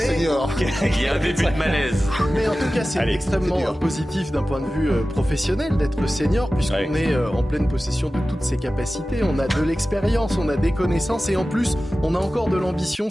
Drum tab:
HH |x-xxx-xxx-xxx-xx|x-xxx-xxx-xxx-xx|x-xxx-xxx-xxx-xx|x-xxx-xxx-xxx-xx|
SD |----o-------o---|----o-------o---|----o-------o---|----o-------o---|
BD |------o---o---o-|o-----o-o-------|------o---o---o-|o-----o-o-------|

HH |x-xxx-xxx-xxx-xx|x-xxx-xxx-xxx-xx|
SD |----o-------o---|----o-------o---|
BD |------o---o---o-|o-----o-o-------|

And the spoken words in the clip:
senior. Il y a un début de malaise. Mais en tout cas, c'est extrêmement positif d'un point de vue euh, professionnel d'être senior, puisqu'on est euh, en pleine possession de toutes ses capacités. On a de l'expérience, on a des connaissances, et en plus, on a encore de l'ambition.